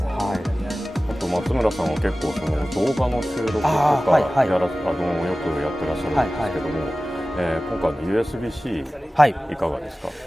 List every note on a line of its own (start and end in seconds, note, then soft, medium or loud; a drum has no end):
0.00 0.17 G#3 medium
0.00 0.17 C4 medium
0.00 0.18 C#4 medium
0.00 0.18 G#4 medium
0.00 0.87 G#4 medium
0.00 3.48 A#4 medium
0.00 3.48 F5 medium
0.08 0.16 D#5 medium
0.08 3.48 C#6 medium
0.19 0.68 G#3 medium
0.19 0.68 C4 medium
0.19 0.68 C#4 medium
0.19 0.29 D#4 medium
0.19 0.68 A#4 medium
0.19 open hi-hat medium
0.34 0.44 F4 medium
0.34 closed hi-hat medium
0.34 high conga medium
0.34 low conga medium
0.45 0.51 D#4 medium
0.45 kick loud
0.45 closed hi-hat medium
0.60 low conga medium
0.70 0.83 G#3 medium
0.70 0.83 C4 medium
0.70 0.83 C#4 medium
0.70 0.76 A#4 medium
0.70 0.83 A#4 medium
0.70 open hi-hat loud
0.70 high conga medium
0.85 0.92 D#5 medium
0.85 closed hi-hat soft
0.95 1.05 D#4 medium
0.95 kick medium
0.95 closed hi-hat medium
1.10 1.20 F4 medium
1.10 high conga medium
1.21 1.26 D#4 medium
1.21 open hi-hat medium
1.35 2.18 G#3 medium
1.35 2.19 C4 medium
1.35 2.19 C#4 medium
1.35 2.20 A#4 medium
1.35 closed hi-hat medium
1.46 1.52 A#4 medium
1.46 kick loud
1.46 closed hi-hat medium
1.46 high conga medium
1.61 1.67 D#5 medium
1.61 closed hi-hat soft
1.71 1.81 D#4 medium
1.71 open hi-hat medium
1.86 1.96 F4 medium
1.86 closed hi-hat medium
1.86 high conga medium
1.86 low conga medium
1.96 2.02 D#4 medium
1.96 kick medium
1.96 closed hi-hat medium
2.21 2.34 G#3 medium
2.21 2.34 C4 medium
2.21 2.35 C#4 medium
2.21 2.27 A#4 medium
2.21 2.35 A#4 medium
2.21 open hi-hat medium
2.36 2.43 D#5 medium
2.36 closed hi-hat soft
2.36 high conga medium
2.36 low conga medium
2.47 2.56 D#4 medium
2.47 kick loud
2.47 closed hi-hat medium
2.61 2.71 F4 medium
2.61 low conga medium
2.71 3.08 G#3 medium
2.71 3.08 C4 medium
2.71 3.09 C#4 medium
2.71 3.09 A#4 medium
2.71 open hi-hat loud
2.71 high conga medium
2.87 2.91 A#3 medium
2.87 open hi-hat medium
2.97 kick medium
2.97 closed hi-hat medium
3.12 3.20 G#3 medium
3.12 3.20 C4 medium
3.12 3.20 C#4 medium
3.12 3.20 A#4 medium
3.12 3.19 D#5 medium
3.12 high conga medium
3.22 3.45 C#4 medium
3.22 3.46 F4 medium
3.22 3.47 F#4 medium
3.22 3.32 A#4 loud
3.22 3.73 C#5 medium
3.22 open hi-hat medium
3.37 3.44 A#4 medium
3.37 closed hi-hat medium
3.46 7.85 C#4 medium
3.46 3.71 D#4 medium
3.46 7.87 D#4 medium
3.46 7.86 F4 medium
3.46 7.87 F#4 medium
3.46 7.88 D#5 medium
3.46 snare medium
3.46 floor tom medium
3.46 crash medium
3.56 7.96 A#4 medium
3.65 8.04 F5 medium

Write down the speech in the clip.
はい。あと松村さんは結構その動画の収録とかやら、はいはい、あのよくやってらっしゃるんですけども、はい。はい、えー、今回の USB-C、はい、いかがですか